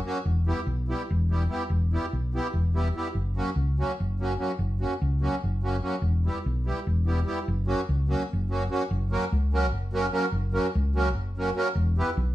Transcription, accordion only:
0.05 F#3 A#3 C#4 F#4
0.46 G3 B3 E4 G4
0.88 G3 B3 E4 G4
1.29 G3 B3 E4 G4
1.49 G3 B3 E4 G4
1.92 G3 B3 E4 G4
2.33 G3 B3 E4 G4
2.74 G3 B3 E4 G4
2.95 G3 B3 E4 G4
3.36 F#3 A#3 C#4 F#4
3.78 F#3 A#3 C#4 F#4
4.20 F#3 A#3 C#4 F#4
4.38 F#3 A#3 C#4 F#4
4.79 F#3 A#3 C#4 F#4
5.21 F#3 A#3 C#4 F#4
5.62 F#3 A#3 C#4 F#4
5.82 F#3 A#3 C#4 F#4
6.25 G3 B3 E4 G4
6.65 G3 B3 E4 G4
7.05 G3 B3 E4 G4
7.25 G3 B3 E4 G4
7.66 F#3 A#3 C#4 F#4
8.08 F#3 A#3 C#4 F#4
8.49 F#3 A#3 C#4 F#4
8.69 F#3 A#3 C#4 F#4
9.11 F#3 A#3 C#4 F#4 A#4
9.53 F#3 A#3 C#4 F#4 A#4
9.93 F#3 A#3 C#4 F#4 A#4
10.11 F#3 A#3 C#4 F#4 A#4
10.52 F#3 A#3 C#4 F#4 A#4
10.95 F#3 A#3 C#4 F#4 A#4
11.37 F#3 A#3 C#4 F#4 A#4
11.55 F#3 A#3 C#4 F#4 A#4
11.98 G3 B3 E4 G4 B4

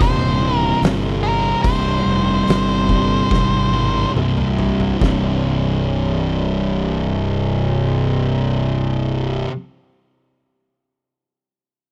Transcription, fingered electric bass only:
0.00 D#1
0.82 G1
1.64 C1
2.06 F1
2.48 G1
3.31 G#1
4.16 C2
5.01 C1

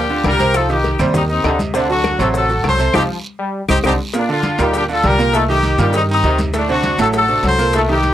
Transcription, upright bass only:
Already playing: D2
0.24 C2
0.99 D#2
1.44 D2
2.19 A1
2.64 C2
2.94 C2
3.69 C2
3.84 C2
4.59 D2
5.04 C2
5.78 G2
6.23 D2
6.98 A1
7.43 C2

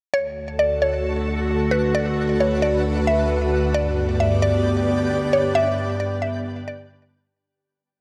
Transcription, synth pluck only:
0.14 C#5
0.59 D5
0.82 C#5
1.71 B4
1.95 D5
2.40 C#5
2.62 D5
3.07 E5
3.74 D5
4.20 E5
4.42 D5
5.33 C#5
5.55 E5
6.00 D5
6.22 E5
6.68 D5

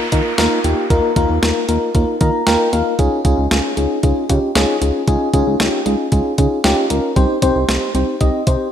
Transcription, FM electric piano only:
0.12 A#3 D#4 F4 A#4
0.38 A#3 D#4 F4 A#4
0.64 A#3 D#4 F4 G4
0.90 A#3 D#4 F4 A#4
1.16 A#3 D#4 F4 A#4
1.42 A#3 D#4 F4 A#4
1.69 A#3 D#4 F4 A#4
1.95 A#3 D#4 F4 A#4
2.21 A#3 D#4 F4 A#4 A#5
2.47 A#3 D#4 F4 A#4 G5
2.73 A#3 D#4 F4 A#4 F5
2.99 C#4 D#4 F4 G#4
3.25 C#4 D#4 F4 G#4
3.51 C#4 D#4 F4 G#4
3.77 C#4 D#4 F4 G#4
4.03 C#4 D#4 F4 G#4
4.29 C#4 D#4 F4 G4
4.56 C#4 D#4 F4 G#4
4.82 C#4 D#4 F4 G#4
5.08 C#4 D#4 F4 G#4
5.34 C#4 D#4 F4 G#4
5.60 C#4 D#4 F4 G4
5.86 C#4 D#4 F4 G#4
6.12 C#4 D#4 F4 G#4
6.38 C#4 D#4 F4 G#4
6.64 C#4 D#4 F4 G4
6.90 C#4 D#4 F4 A#4
7.16 C4 D#4 G4 C5
7.43 C4 D#4 G4 C5
7.69 C4 D#4 G4 C5
7.95 C4 D#4 G4 C5
8.21 C4 D#4 G4 D#5
8.47 C4 D#4 G4 C5

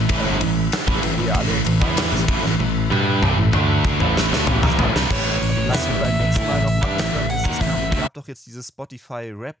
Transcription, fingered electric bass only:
0.09 A1
0.25 G1
0.41 A1
0.87 A1
1.04 A1
1.19 A1
1.35 A1
1.50 A1
1.65 A1
1.81 E2
2.12 A1
2.28 A1
2.43 A1
2.59 A1
2.90 G2
3.22 C2
3.38 A1
3.53 D2
4.00 A1
4.31 D2
4.47 A1
4.63 D#2
4.78 A1
4.94 C2
5.11 A1
5.42 A1
5.57 A1
5.73 E2
5.89 A1
6.04 A1
6.20 A1
6.36 A2
6.51 A1
6.83 G2
6.98 A1
7.14 A1
7.45 D#2
7.61 A1
7.77 A1
7.92 D2

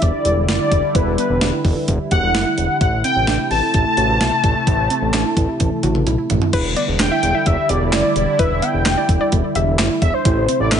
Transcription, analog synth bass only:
0.02 E1
0.25 E1
0.37 E1
0.48 F#1
0.72 E1
0.95 E1
1.07 E1
1.30 E1
1.42 E1
1.65 E1
1.88 E1
2.12 E1
2.23 E1
2.35 F#1
2.58 E1
2.81 A1
2.93 A1
3.16 A1
3.28 A1
3.51 A1
3.74 A1
3.97 A1
4.09 A1
4.21 B1
4.44 A1
4.67 A1
4.79 A1
5.02 A1
5.14 A1
5.37 A1
5.60 A1
5.83 A1
5.95 A1
6.07 B1
6.30 A1
6.53 E1
6.65 E1
6.88 E1
7.00 E1
7.23 E1
7.46 E1
7.69 E1
7.81 E1
7.93 F#1
8.16 E1
8.39 E1
8.51 E1
8.74 E1
8.86 E1
9.09 E1
9.33 E1
9.55 E1
9.67 E1
9.79 F#1
10.02 E1
10.25 A1
10.37 A1
10.60 A1
10.72 A1

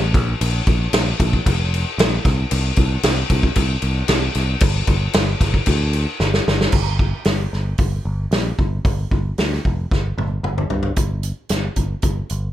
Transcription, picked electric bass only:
Already playing: A1
0.15 A#1
0.41 A#1
0.67 A#1
0.93 A#1
1.20 A#1
1.46 F1
1.98 A#1
2.26 C2
2.52 C2
2.77 C2
3.04 C2
3.30 C2
3.56 C2
3.83 C2
4.09 C2
4.35 C2
4.62 G1
4.87 G1
5.15 G1
5.41 G1
5.67 D2
6.20 G1
6.48 G1
6.73 G1
7.26 G1
7.53 G1
7.78 G1
8.05 G1
8.31 A#1
8.59 G1
8.85 G1
9.11 G1
9.38 D2
9.66 F1
9.92 G1
10.18 G1
10.43 G1
10.71 G2
10.97 G1
11.50 G1
11.76 G1
12.03 G1
12.31 G1

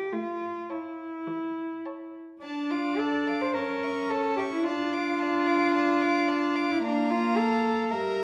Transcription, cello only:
Already playing: G4
0.13 F4
0.70 E4
2.42 D4
2.71 F4
2.98 A4
3.41 C5
3.54 A#4
4.10 A4
4.37 G4
4.52 E4
4.64 F4
6.71 E4
6.84 D4
7.11 F4
7.37 A4
7.91 A#4

